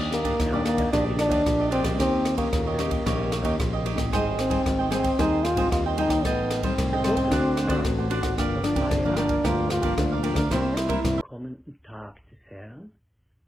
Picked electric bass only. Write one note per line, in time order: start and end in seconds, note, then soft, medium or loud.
0.00 0.32 D#2 medium
0.40 0.85 D#2 medium
0.93 1.27 A#1 medium
1.29 1.42 D#2 medium
1.47 1.80 A#1 medium
1.83 2.00 A#1 medium
2.00 2.45 D#2 loud
2.53 2.98 D#2 medium
3.06 3.40 A#1 loud
3.43 3.55 D#2 medium
3.60 3.93 A#1 medium
3.96 4.13 A1 medium
4.13 4.58 G#1 loud
4.66 5.11 G#1 medium
5.19 5.53 D#2 medium
5.55 5.68 G#1 medium
5.72 6.06 D#2 medium
6.08 6.25 D#2 medium
6.25 6.70 A1 medium
6.79 7.24 C2 medium
7.32 7.66 D2 medium
7.68 7.81 D2 medium
7.85 8.19 A1 medium
8.21 8.38 G#1 medium
8.38 8.83 G1 medium
8.91 9.37 G1 medium
9.45 9.79 D2 medium
9.81 9.94 G1 medium
9.98 10.32 D2 medium
10.34 10.53 D2 medium
10.51 10.96 C2 loud
11.05 11.21 C2 medium